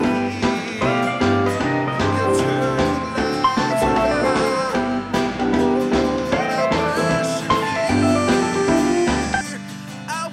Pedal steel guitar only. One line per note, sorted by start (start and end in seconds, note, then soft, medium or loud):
0.00 0.28 B4 medium
0.81 1.05 D5 medium
0.81 1.06 F5 loud
1.07 1.19 D5 medium
1.07 1.20 F5 medium
1.20 1.44 D5 medium
1.20 1.45 F5 medium
1.46 1.59 B4 medium
1.46 1.60 D#5 medium
1.62 1.85 A#4 medium
1.62 1.86 D#5 medium
1.87 2.00 A#4 medium
1.87 2.00 D#5 medium
2.02 3.15 C5 loud
3.44 3.56 C6 loud
3.57 3.70 A5 medium
3.71 3.83 E5 medium
3.83 3.96 A5 medium
3.97 4.09 E5 loud
4.11 4.23 D5 medium
4.24 4.36 C5 medium
4.37 4.75 C5 loud
6.33 6.57 D#5 medium
6.33 6.57 G5 loud
6.58 6.72 C5 medium
6.58 6.72 E5 medium
6.73 6.96 A4 medium
6.73 6.97 D5 medium
6.98 7.35 E5 loud
7.50 7.62 C6 loud
7.62 7.76 A5 medium
7.76 7.89 E5 medium
7.89 8.02 G5 medium
8.03 8.15 E5 medium
8.15 8.28 D5 medium
8.28 8.41 G4 loud
8.42 8.55 A4 medium
8.56 8.68 G4 medium
8.69 8.81 E4 medium
8.82 9.03 F4 medium
9.34 9.41 G5 loud